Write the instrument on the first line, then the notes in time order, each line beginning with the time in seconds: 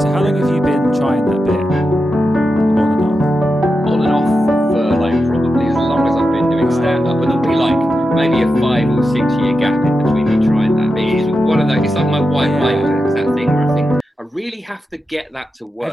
felt piano
Already playing: G2 D3 G3 B3 D4
0.00 D5
0.20 G3
0.42 B3
0.63 D4
0.84 B3
1.06 D4
1.27 G3
1.48 F#2
1.69 D3
1.92 F#3
2.12 A3
2.34 D4
2.56 A3
2.77 D4
2.98 F#3
3.20 D3
3.41 D5
3.63 F#3 G5
3.84 A3
4.05 D4 F#5
4.26 A3
4.48 D4 D5
4.69 F#3
4.90 E2
5.12 B2
5.33 E3
5.55 C#4
5.76 E4
5.97 C#4
6.19 E4
6.40 E3
6.62 B2
6.84 C#5
7.05 E3
7.26 C#4
7.48 E4
7.69 C#4
7.90 E4
8.11 E3
8.33 D2
8.54 B2
8.75 D3
8.97 B3
9.19 D4
9.40 B3
9.62 D4
9.84 D3
10.05 D2
10.26 A2
10.47 D3
10.69 F#3
10.91 A3
11.12 F#3
11.33 A3
11.55 D3
11.77 G2
11.98 D3
12.20 B3
12.40 D4
12.62 G4
12.83 D4
13.05 G4
13.26 B3
13.48 D3
13.69 D5
13.90 B3